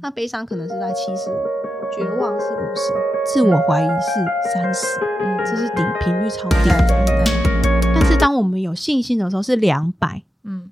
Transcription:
0.51 A#4
0.70 F5
0.89 C#5
1.07 D#5
1.26 C#5
1.45 A#4
1.64 C#5
1.82 C#5
2.01 A#4
2.20 G#4
2.39 C5
2.58 A#4
2.76 C#5
2.95 D#5
3.13 C#5
3.51 F5
3.70 G#5
3.89 F5
4.07 G5
4.26 F5
4.45 A#4
4.63 C5
4.82 C5
5.01 G#4
5.19 G#4
5.38 A#4
5.57 G#4
5.76 C5
5.95 D#5
6.51 A#1 C#2 A#2 F3 A#3 C#4 G#4 A#4, kick, closed hi-hat, crash
6.70 A#1 F5, kick, open hi-hat
6.79 A#1, kick
6.89 C#5, closed hi-hat
7.07 D#5, closed hi-hat
7.26 C#5, snare, closed hi-hat
7.45 A#1 A#4, kick, closed hi-hat
7.64 A#1 C#5, closed hi-hat
7.82 C#5, closed hi-hat
8.01 A#1 C#2 A#2 F3 A#4, kick, closed hi-hat
8.20 G#4, closed hi-hat

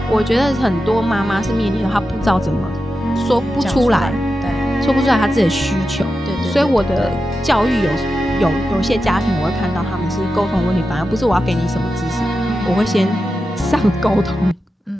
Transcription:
Already playing: F#1 F#2 F#3 A#3 C#4 D#4 F#4 C#5 F5 A#5
0.33 G#3 C#4
0.69 F#3 D#4
1.07 F#3
1.45 A#1 A#3
1.84 C#4
2.21 F#1 F#2 D#3 A#3 C#4 D#4 F#4 C#5 D#5
2.59 C#4
2.96 D#4
3.00 A#3
3.15 F#4
3.34 D#3 G#3
3.71 F#1 A#3
4.11 C#4
4.47 F#1 A#3 F4
4.88 C#4
5.24 D#4 F#4
5.61 C#2 D#3
5.99 D#2 A#3 A#4
6.38 F2 C#4
6.74 F1 F2 F3 G#3 C#4 F4 G#4 G#5
6.79 F4
7.13 A#3
7.32 C#4
7.50 D#4
7.55 D#4
7.71 F4
7.89 F3
7.94 C#4
8.28 F1 G#3
8.66 A#3 C#4
9.02 F#1 F#2 G#3 D#4 F#4 F#5
9.07 C#5
9.21 A#3
9.41 C#4
9.47 G#3
9.79 F#3 D#4
10.18 F#3
10.56 A#1 A#3
10.94 C#4
11.29 B1 B2 G#3 F#4 A#4 A#5
11.51 A#3
12.09 A#3 D#4
12.47 D#3 G#3
12.84 G#2 F#3 A#3
13.23 F3 B3
13.57 C#2 C#3 F3 F4 G#4 C#5 G#5
13.62 G#3 C#4 F4
13.99 C#4
14.29 D4
14.35 D#4 F4

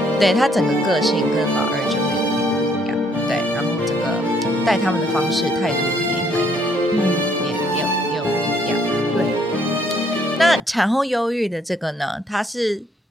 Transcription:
Already playing: D#3 G3 A#3 D#4 A#4 C5
0.00 G3
0.17 G3 A#3 D#4 A#4
0.38 A#3 D#4 A#4
0.58 D3 F#3 A3 D4 F#4 A4
0.80 D4 F#4 A4
1.01 G3 A3 D4 F#4 A4 A#4
1.22 D3 A3 D4 F#4 A4 C5
1.44 A3 D4 F#4 A4 D5
1.65 D4 F#4 A4
1.84 G2 D3 G3 A#3 D4 A#4 G5
2.08 G3 A#3 D4 A#4
2.30 G3 A#3 D4 A#4
2.50 G2 D3 G3 A#3 D4 A#4
2.74 G3 A#3 D4 A#4
2.93 G3 A#3 D4 A#4
3.13 A#2 D3 F3 A#3 D4 A#4 D5
3.38 F3 A#3 D4 A#4
3.58 F3 A#3 D4 A#4
3.78 A#2 D3 F3 A#3 D4 A#4 C5
4.02 F3 A#3 D4 A#4
4.22 F3 A#3 D4 A4 A#4
4.42 C3 G3 A#3 E4 A#4
4.66 A#3 E4 A#4
4.86 G3 A#3 E4 A#4
5.06 C3 G3 A#3 E4 A#4 G5
5.28 G3 A#3 E4 A#4
5.50 A#3 E4 A#4
5.67 C3 F3 C4 F4 A4 F5
5.92 C4 F4 A4
6.12 F3 C4 F4 A4
6.32 C3 F3 C4 F4 A4 D#5
6.55 F3 C4 F4 A4 D5
6.76 C4 F4 A4 C5
6.96 D3 F#3 C4 D4 A4 D5
7.19 C4 D4 A4
7.39 F#3 C4 D4 A4
7.54 A#5
7.59 D3 F#3 C4 D4 A4 A5
7.82 F#3 C4 D4 A4
8.04 C4 D4 A4
8.24 A#2 D3 F3 A#3 D4 G#4 F5
8.47 F3 A#3 D4 G#4
8.68 F3 A#3 D4 G#4
8.86 D4 G#4 D5
8.90 A#2 D3 F3 A#3
9.05 D5
9.11 F3 A#3 D4 G#4 C5
9.31 F3 A#3 D4 G#4 A#4
9.52 D#3 G3 A#3 D#4 G4 D#5
9.76 A#3 D#4 G4
9.96 G3 A#3 D#4 G4
10.14 D#3 G3 A#3 D#4 G4 D5
10.37 G3 A#3 D#4 G4 C5
10.57 A#4

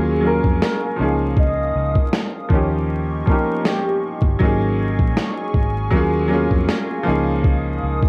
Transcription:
Already playing: D#2 F#3 A#3 C#4 F4 G#4 F5 G#5 C#6
0.20 F#3 A#3 C#4
0.25 F4 A#4
0.44 F2, kick
0.62 A#4, snare
0.96 C#2 F3 A#3 C#4 A#4 D#6
1.01 D#4 G#4
1.37 D#5, kick
1.75 C#2
1.95 kick
2.13 snare
2.49 D#2 F3 A#3 C#4 G4 C#5 D#5 C#6, kick
2.54 D#4 G4
3.26 F3 A#3 C#4 A#4, kick
3.30 D#4 G4
3.65 G4, snare
4.22 G1, kick
4.39 G#1 F#3 A#3 C#4 G#4 G#5 C#6, kick
4.44 D#4 G#4
4.99 A#1, kick
5.17 snare
5.54 G#1, kick
5.90 D#2 F#3 A#3 C#4 F5, kick
5.95 F4 G#4
6.28 F#3 A#3 C#4
6.33 F4 G#4
6.51 F2, kick
6.69 snare
7.03 F3 A#3 C#4 A#4 D#6
7.07 C#2 D#4 G#4
7.44 kick
7.83 C#2
8.03 kick

